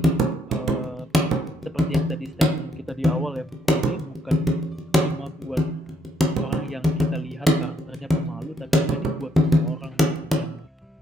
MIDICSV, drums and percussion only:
0, 0, Header, 1, 2, 480
1, 0, Start_track
1, 0, Tempo, 315956
1, 1265, Time_signature, 4, 2, 24, 8
1, 16220, End_track
2, 0, Start_track
2, 0, Title_t, "Drums"
2, 62, Note_on_c, 9, 63, 110
2, 214, Note_off_c, 9, 63, 0
2, 298, Note_on_c, 9, 64, 91
2, 450, Note_off_c, 9, 64, 0
2, 780, Note_on_c, 9, 64, 75
2, 932, Note_off_c, 9, 64, 0
2, 1029, Note_on_c, 9, 64, 96
2, 1181, Note_off_c, 9, 64, 0
2, 1271, Note_on_c, 9, 63, 37
2, 1423, Note_off_c, 9, 63, 0
2, 1506, Note_on_c, 9, 63, 34
2, 1658, Note_off_c, 9, 63, 0
2, 1743, Note_on_c, 9, 63, 101
2, 1895, Note_off_c, 9, 63, 0
2, 1995, Note_on_c, 9, 63, 34
2, 1995, Note_on_c, 9, 64, 83
2, 2146, Note_off_c, 9, 63, 0
2, 2146, Note_off_c, 9, 64, 0
2, 2234, Note_on_c, 9, 63, 36
2, 2386, Note_off_c, 9, 63, 0
2, 2473, Note_on_c, 9, 63, 36
2, 2625, Note_off_c, 9, 63, 0
2, 2715, Note_on_c, 9, 63, 86
2, 2867, Note_off_c, 9, 63, 0
2, 2953, Note_on_c, 9, 63, 88
2, 3105, Note_off_c, 9, 63, 0
2, 3192, Note_on_c, 9, 63, 37
2, 3344, Note_off_c, 9, 63, 0
2, 3426, Note_on_c, 9, 63, 37
2, 3578, Note_off_c, 9, 63, 0
2, 3665, Note_on_c, 9, 63, 108
2, 3817, Note_off_c, 9, 63, 0
2, 3913, Note_on_c, 9, 63, 32
2, 4065, Note_off_c, 9, 63, 0
2, 4144, Note_on_c, 9, 63, 32
2, 4296, Note_off_c, 9, 63, 0
2, 4383, Note_on_c, 9, 63, 35
2, 4535, Note_off_c, 9, 63, 0
2, 4622, Note_on_c, 9, 63, 94
2, 4774, Note_off_c, 9, 63, 0
2, 5102, Note_on_c, 9, 63, 41
2, 5254, Note_off_c, 9, 63, 0
2, 5352, Note_on_c, 9, 63, 36
2, 5504, Note_off_c, 9, 63, 0
2, 5595, Note_on_c, 9, 63, 104
2, 5747, Note_off_c, 9, 63, 0
2, 5824, Note_on_c, 9, 63, 35
2, 5824, Note_on_c, 9, 64, 88
2, 5976, Note_off_c, 9, 63, 0
2, 5976, Note_off_c, 9, 64, 0
2, 6068, Note_on_c, 9, 63, 34
2, 6219, Note_off_c, 9, 63, 0
2, 6310, Note_on_c, 9, 63, 32
2, 6462, Note_off_c, 9, 63, 0
2, 6550, Note_on_c, 9, 63, 83
2, 6702, Note_off_c, 9, 63, 0
2, 6791, Note_on_c, 9, 63, 85
2, 6943, Note_off_c, 9, 63, 0
2, 7029, Note_on_c, 9, 63, 38
2, 7181, Note_off_c, 9, 63, 0
2, 7268, Note_on_c, 9, 63, 37
2, 7419, Note_off_c, 9, 63, 0
2, 7509, Note_on_c, 9, 63, 106
2, 7661, Note_off_c, 9, 63, 0
2, 7752, Note_on_c, 9, 63, 34
2, 7904, Note_off_c, 9, 63, 0
2, 7996, Note_on_c, 9, 63, 33
2, 8148, Note_off_c, 9, 63, 0
2, 8233, Note_on_c, 9, 63, 36
2, 8385, Note_off_c, 9, 63, 0
2, 8464, Note_on_c, 9, 63, 87
2, 8616, Note_off_c, 9, 63, 0
2, 8948, Note_on_c, 9, 63, 39
2, 9100, Note_off_c, 9, 63, 0
2, 9189, Note_on_c, 9, 63, 36
2, 9341, Note_off_c, 9, 63, 0
2, 9429, Note_on_c, 9, 63, 93
2, 9581, Note_off_c, 9, 63, 0
2, 9670, Note_on_c, 9, 63, 36
2, 9670, Note_on_c, 9, 64, 76
2, 9821, Note_off_c, 9, 63, 0
2, 9821, Note_off_c, 9, 64, 0
2, 9913, Note_on_c, 9, 63, 35
2, 9913, Note_on_c, 9, 64, 75
2, 10065, Note_off_c, 9, 63, 0
2, 10065, Note_off_c, 9, 64, 0
2, 10151, Note_on_c, 9, 63, 34
2, 10303, Note_off_c, 9, 63, 0
2, 10396, Note_on_c, 9, 63, 91
2, 10548, Note_off_c, 9, 63, 0
2, 10636, Note_on_c, 9, 63, 85
2, 10788, Note_off_c, 9, 63, 0
2, 10870, Note_on_c, 9, 63, 40
2, 11022, Note_off_c, 9, 63, 0
2, 11112, Note_on_c, 9, 63, 33
2, 11263, Note_off_c, 9, 63, 0
2, 11342, Note_on_c, 9, 63, 106
2, 11494, Note_off_c, 9, 63, 0
2, 11589, Note_on_c, 9, 63, 38
2, 11741, Note_off_c, 9, 63, 0
2, 11828, Note_on_c, 9, 63, 37
2, 11980, Note_off_c, 9, 63, 0
2, 12067, Note_on_c, 9, 63, 37
2, 12218, Note_off_c, 9, 63, 0
2, 12313, Note_on_c, 9, 63, 89
2, 12465, Note_off_c, 9, 63, 0
2, 12789, Note_on_c, 9, 63, 39
2, 12941, Note_off_c, 9, 63, 0
2, 13025, Note_on_c, 9, 63, 38
2, 13177, Note_off_c, 9, 63, 0
2, 13266, Note_on_c, 9, 63, 105
2, 13418, Note_off_c, 9, 63, 0
2, 13505, Note_on_c, 9, 63, 31
2, 13505, Note_on_c, 9, 64, 77
2, 13657, Note_off_c, 9, 63, 0
2, 13657, Note_off_c, 9, 64, 0
2, 13745, Note_on_c, 9, 63, 34
2, 13745, Note_on_c, 9, 64, 70
2, 13897, Note_off_c, 9, 63, 0
2, 13897, Note_off_c, 9, 64, 0
2, 13985, Note_on_c, 9, 63, 33
2, 14137, Note_off_c, 9, 63, 0
2, 14223, Note_on_c, 9, 63, 99
2, 14375, Note_off_c, 9, 63, 0
2, 14467, Note_on_c, 9, 63, 90
2, 14619, Note_off_c, 9, 63, 0
2, 14702, Note_on_c, 9, 63, 37
2, 14854, Note_off_c, 9, 63, 0
2, 14944, Note_on_c, 9, 63, 37
2, 15096, Note_off_c, 9, 63, 0
2, 15182, Note_on_c, 9, 63, 101
2, 15334, Note_off_c, 9, 63, 0
2, 15431, Note_on_c, 9, 63, 32
2, 15583, Note_off_c, 9, 63, 0
2, 15670, Note_on_c, 9, 63, 81
2, 15822, Note_off_c, 9, 63, 0
2, 16220, End_track
0, 0, End_of_file